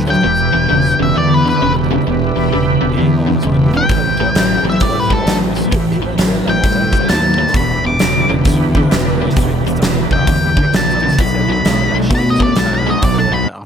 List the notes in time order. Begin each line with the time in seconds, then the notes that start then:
Already playing: D2 C4 E4 G4 B4
0.08 A2 F#3 G5
0.23 E1 E2 B2 D4 E4 G4 B4
0.53 E1 E2 B2
0.69 E1 E2 C#3
0.99 E1 E2 C#3 E5
1.16 E2 D3 D5
1.34 B4
1.45 E2 D3 B4
1.62 E1 E2 C#3
1.91 E2 C#3
2.07 E1 E2 B2
2.36 E1 E2 B2
2.53 E1 E2 C#3
2.81 E1 E2 C#3
2.98 E2 D3
3.27 E2 D3
3.43 E1 E2 C#3
3.74 E2 C#3 G5
3.88 A1 A2 E3 C4 E4 G4 B4, kick, open hi-hat
4.19 A1 A2 E3
4.35 A1 A2 F#3, snare, open hi-hat
4.63 A1 A2 F#3
4.69 E5
4.80 A2 G3 D5, kick, open hi-hat
5.00 B4
5.10 A2 G3 A4, kick
5.26 A1 A2 F#3, snare, open hi-hat
5.56 A2 F#3
5.72 A1 A2 E3, kick, open hi-hat
6.00 A1 A2 E3
6.18 A1 A2 F#3, snare, open hi-hat
6.47 A1 A2 F#3 G5
6.63 A2 G3, kick, open hi-hat
6.93 A2 G3, kick
7.09 D#2 A2 F#3 A5, snare, open hi-hat
7.38 A2 F#3
7.47 snare
7.54 E1 E2 B2 D4 E4 G4 B4 B5, kick, open hi-hat
7.84 E1 E2 B2 D6
7.99 E1 E2 C#3, snare, open hi-hat
8.29 E1 E2 C#3
8.45 E2 D3, kick, open hi-hat
8.75 E2 D3, kick
8.91 E1 E2 C#3, snare, open hi-hat
9.22 E2 C#3
9.30 snare
9.36 E1 E2 B2, kick, open hi-hat
9.66 E1 E2 B2
9.82 E1 E2 C#3, snare, open hi-hat
10.11 E1 E2 C#3 G5, kick
10.27 E2 D3, kick, open hi-hat
10.57 E2 D3, kick
10.73 A#1 E2 C#3 A5, snare, open hi-hat
11.03 E2 C#3
11.12 snare
11.17 B1 B2 F#3 D4 D#4 F#4 A4 B5, kick, open hi-hat
11.48 B1 B2 F#3 B5
11.65 B1 B2 G#3, snare, open hi-hat
11.94 B1 B2 G#3
12.10 B2 A3, kick, open hi-hat
12.15 B5
12.30 D#5
12.39 B2 A3 D5, kick
12.56 B1 B2 G#3 A5, snare, open hi-hat
12.75 B5
12.87 B2 G#3 D#5
13.02 B1 B2 F#3 D5, kick, open hi-hat
13.18 A5
13.31 B1 B2 F#3 B5